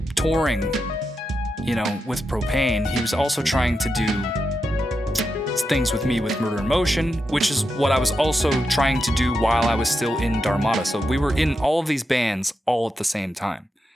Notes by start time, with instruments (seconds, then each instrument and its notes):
Already playing: analog synth bass D#1
0.07 closed hi-hat
0.18 analog synth bass E1, analog polysynth D#5, kick, closed hi-hat, muted conga, low conga
0.34 analog polysynth C#5, closed hi-hat, muted conga
0.46 kick, closed hi-hat
0.62 analog synth bass E1, analog polysynth B4, closed hi-hat
0.74 analog synth bass F#1, analog polysynth C#5, snare, clap, closed hi-hat, muted conga, high conga
0.89 analog polysynth D#5, muted conga
1.01 open hi-hat, low conga
1.17 analog polysynth G#5, closed hi-hat
1.29 kick, closed hi-hat, muted conga, high conga
1.45 closed hi-hat, muted conga
1.57 analog synth bass F#1, closed hi-hat, high conga
1.73 closed hi-hat
1.85 snare, clap, closed hi-hat, high conga
2.01 closed hi-hat
2.13 analog synth bass D#1, closed hi-hat, high conga, low conga
2.29 kick, closed hi-hat
2.41 analog synth bass E1, analog polysynth D#5, kick, closed hi-hat, muted conga, low conga
2.56 closed hi-hat, muted conga
2.69 kick, closed hi-hat
2.84 analog synth bass E1, analog polysynth F#5, closed hi-hat
2.96 analog synth bass E2, snare, clap, closed hi-hat, muted conga, high conga
3.12 analog synth bass E2, closed hi-hat, muted conga
3.24 analog polysynth F#5, open hi-hat, low conga
3.40 analog synth bass D#2, closed hi-hat
3.52 analog synth bass E2, analog polysynth E5, kick, closed hi-hat, muted conga, high conga
3.67 closed hi-hat, muted conga
3.80 analog polysynth F#5, kick, closed hi-hat, high conga
3.95 analog synth bass C#2, analog polysynth G#5, closed hi-hat
4.08 analog synth bass B1, analog polysynth F#5, snare, clap, closed hi-hat, muted conga, high conga
4.23 analog polysynth E5, closed hi-hat, muted conga
4.35 analog synth bass G1, analog polysynth D#5, closed hi-hat, high conga, low conga
4.51 closed hi-hat
4.63 analog synth bass G#1, harmonium A#2 B2 F#4, analog polysynth C#5, kick, closed hi-hat, low conga
4.79 analog polysynth B4, closed hi-hat, muted conga
4.91 analog polysynth C#5, kick, closed hi-hat
5.07 analog synth bass G#1, closed hi-hat
5.19 analog synth bass F#1, analog polysynth D#5, snare, clap, closed hi-hat, muted conga, high conga
5.34 analog polysynth G#4, muted conga
5.46 analog polysynth B4, open hi-hat, low conga
5.62 closed hi-hat
5.74 kick, closed hi-hat, high conga
5.90 analog polysynth C#5, closed hi-hat
6.02 analog synth bass F#1, analog polysynth C#5, closed hi-hat, high conga
6.17 closed hi-hat
6.30 analog polysynth D#5, snare, clap, closed hi-hat, muted conga, high conga
6.45 analog polysynth D#5, closed hi-hat, muted conga
6.58 analog synth bass G1, analog polysynth C#5, closed hi-hat, high conga, low conga
6.73 kick, closed hi-hat
6.85 analog synth bass G#1, kick, closed hi-hat, muted conga, low conga
7.01 closed hi-hat, muted conga
7.13 kick, closed hi-hat
7.29 analog synth bass G#1, closed hi-hat
7.41 analog synth bass G#2, snare, clap, closed hi-hat, muted conga, high conga
7.57 analog synth bass G#2
7.68 analog polysynth B4, open hi-hat, low conga
7.84 analog synth bass F#2, analog polysynth C#5, closed hi-hat
7.96 analog synth bass G#2, analog polysynth D#5, kick, closed hi-hat, muted conga, high conga
8.12 analog polysynth F#5, closed hi-hat, muted conga
8.24 kick, closed hi-hat, high conga
8.39 analog synth bass D#2, analog polysynth G#5, closed hi-hat
8.52 analog synth bass B1, analog polysynth F#5, snare, clap, closed hi-hat, high conga
8.67 analog polysynth G#5, closed hi-hat, muted conga
8.79 analog synth bass D2, kick, closed hi-hat, high conga, low conga
8.95 analog polysynth B5, closed hi-hat
9.07 analog synth bass D#2, harmonium D#3 C#4 F#4, analog polysynth C#6, kick, closed hi-hat, muted conga, low conga
9.23 closed hi-hat, muted conga
9.35 analog polysynth A#5, kick, closed hi-hat
9.51 analog synth bass D#2, analog polysynth F#5, closed hi-hat
9.63 analog synth bass C#2, analog polysynth F#5, snare, clap, closed hi-hat, muted conga, high conga
9.78 analog polysynth G#5, muted conga
9.90 open hi-hat, low conga
10.06 analog polysynth A#5, closed hi-hat
10.18 kick, closed hi-hat, muted conga, high conga
10.34 analog polysynth F#5, closed hi-hat, muted conga
10.46 analog synth bass C#2, closed hi-hat, high conga
10.62 analog polysynth G#5, closed hi-hat
10.74 snare, clap, closed hi-hat, muted conga, high conga
10.90 analog polysynth C#5, closed hi-hat, muted conga
11.02 analog synth bass D2, closed hi-hat, high conga, low conga
11.18 kick, closed hi-hat
11.30 analog synth bass D#2, harmonium D#4, kick, closed hi-hat, low conga
11.46 closed hi-hat
11.57 kick, closed hi-hat